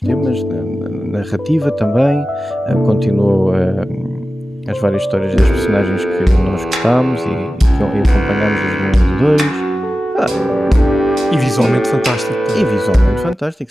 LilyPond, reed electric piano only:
\new Staff \with { instrumentName = "Reed electric piano" } { \time 6/8 \key g \major \tempo 4. = 45 << { r4. b'16 d''16 e''16 fis''16 e''16 d''16~ | d''16 r2 c''16 d''16 bes'16~ | bes'16 r2 r8. | r2 a'8 b'16 d''16~ |
d''16 r2 r8. | } \\ { <g, b d' e' a'>2. | <c bes d' e' a'>2. | <b e' g' a'>2. | <c' e' b' fis''>2. |
<b d' e' a'>2. | } >> }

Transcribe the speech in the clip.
temas, na, na narrativa também, uh, continuou uh, as várias histórias das personagens que nós gostámos e, e que e acompanhámos desde o 1 e do 2. Ah, é, e visualmente fantástico também. E visualmente fantástico,